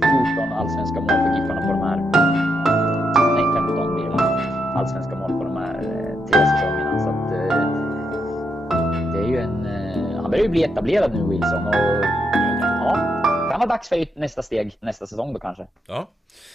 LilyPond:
<<
  \new Staff \with { instrumentName = "Felt piano" } { \time 4/4 \key a \minor \tempo 4 = 53 <a'' a'''>4 <g'' g'''>4 <f'' f'''>8 <e'' e'''>8 <d'' d'''>4 | <e'' e'''>2 <g'' g'''>4 <f'' f'''>4 | <e'' e'''>2~ <e'' e'''>16 <f'' f'''>16 <gis'' gis'''>16 <a'' a'''>16 <gis'' gis'''>16 <f'' f'''>16 <e'' e'''>16 <d'' d'''>16 | }
  \new Staff \with { instrumentName = "Felt piano" } { \clef bass \time 4/4 \key a \minor a,,8 e,8 <cis' e'>8 g8 a,,8 a,8 <c' f'>8 a8 | c,8 c8 <c' e'>8 a8 d,8 a,8 <a d'>8 a8 | e,8 b,8 <gis b>8 e8 e,8 b,8 <gis b>8 e8 | }
>>